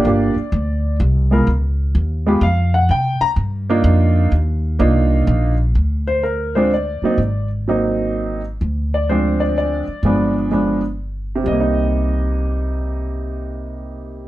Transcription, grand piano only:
Already playing: D5
0.05 A#3 D4 F4 G4
1.31 G#3 B3 F4 A#4
2.27 G#3 B3 F4 G4
2.43 F5
2.74 F#5
2.91 G5
3.21 A#5
3.70 A#3 D4 D#4 F4
4.79 A#3 D4 D#4 F4
6.07 C5
6.23 A#4
6.55 G#3 C4 D4 F4 C5
6.74 D5
7.04 F#3 A#3 C4 D#4
7.68 F#3 A#3 C4 D#4
8.94 D5
9.09 F3 G#3 C4 D4 C5
9.40 D5
9.58 D5
10.05 F3 G#3 B3 D4
10.51 F3 G#3 B3 D4
11.35 C3
11.44 G3 D#5
11.52 A#3
11.60 D#4

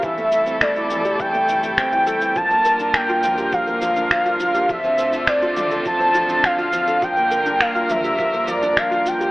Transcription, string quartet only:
0.03 C3 G3 A3 E4 A4
2.36 D3 A#3 F4 A#4
4.69 A3 C4 A4
7.02 G3 A#3 A#4

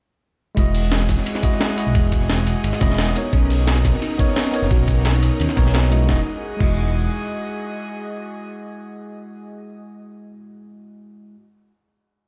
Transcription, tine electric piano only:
0.55 G#3 E4 F#4
0.59 D#5
1.42 G#3 E4 F#4 D#5
1.75 G#3 E4 F#4
1.80 D#5
2.80 G#3 E4 F#4 D#5
3.13 B3 D#4 A#4
3.18 C#5
4.18 B3 D#4 A#4 C#5
4.51 B3 D#4 A#4
4.56 C#5
5.56 B3 D#4 A#4 C#5
5.90 G#3 E4 F#4 D#5
6.05 G#3 E4
6.10 F#4 D#5
6.57 G#3 E4
6.62 F#4 D#5

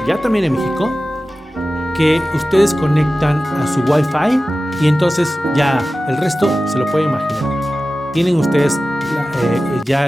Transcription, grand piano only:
Already playing: D#2 F#3 C4 F#4
0.56 F#3 C4 F#4
1.56 F2
2.54 F3 C#4
3.50 F3 C#4
4.48 F#2
5.44 D#3 A#3 C#4
6.42 G#2 D#3 G#3 C4
7.40 C#2
8.39 F3 G#3 C#4
9.41 F3 G#3 C#4

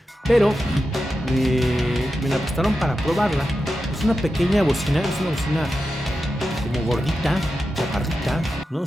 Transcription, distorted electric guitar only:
0.25 C#2 G#2 C#3
0.59 E2 B2 E3
0.75 C#2 G#2
0.93 C#2 G#2 C#3
1.10 C#2 G#2
1.27 C#2 G#2
1.44 C#2 G#2
1.61 E2 B2 E3
1.77 G2 D3 G3
1.94 F#2 C#3 F#3
2.12 C#2 G#2
2.30 C#2 G#2 C#3
2.47 C#2 G#2
2.64 D2 A2 D3
2.81 C#2 G#2
2.98 C#2 G#2 C#3
3.31 E2 B2 E3
3.49 C#2 G#2
3.65 C#2 G#2 C#3
3.84 C#2 G#2
4.00 C#2 G#2
4.18 C#2 G#2
4.34 F#2 C#3 F#3
4.51 A2 E3 A3
4.68 G#2 D#3 G#3
4.85 D2 A2 D3
5.03 G2 D3 G3
5.37 C#2 G#2 C#3
5.71 C#2 G#2 C#3
6.05 E2 B2 E3
6.23 C#2 G#2
6.39 C#2 G#2 C#3
6.57 C#2 G#2
6.74 C#2 G#2
6.91 C#2 G#2
7.08 E2 B2 E3
7.25 G2 D3 G3
7.42 F#2 C#3 F#3
7.58 C#2 G#2
7.76 C#2 G#2 C#3
7.93 C#2 G#2
8.10 D2 A2 D3
8.26 C#2 G#2
8.44 C#2 G#2 C#3

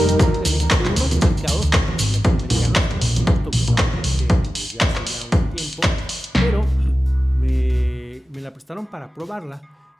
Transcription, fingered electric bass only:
Already playing: F1
0.45 D2
0.96 D2
1.48 D2
1.63 D2
1.99 G#1
2.50 A#1
3.01 A#1
3.53 A#1
3.68 A#1
4.04 C2
6.35 C2

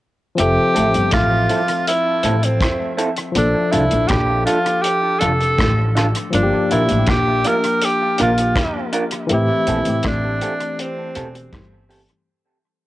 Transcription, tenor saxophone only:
0.40 G4
1.13 F4
1.87 E4
2.45 C4
3.38 D4
3.71 E4
4.08 G4
4.46 F4
4.82 G4
5.20 A4
6.34 D4
6.71 E4
7.09 G4
7.47 A#4
7.84 G4
8.22 F4
9.34 E4
10.07 D4
10.80 C4

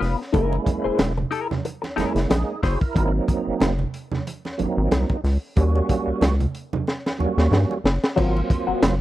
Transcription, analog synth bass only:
0.01 F1
0.34 F#1
0.85 E1
1.00 E1
1.97 F#1
2.15 F#1
2.30 A#1
2.63 F#1
2.96 G#1
3.47 F#1
3.61 F#1
4.60 G#1
4.77 G#1
4.92 C2
5.24 C#2
5.57 D#2
6.07 C#2
6.22 C#2
7.20 D#2
7.38 D#2
7.51 G2
7.84 F#1
8.18 G#1
8.68 F#1
8.83 F#1

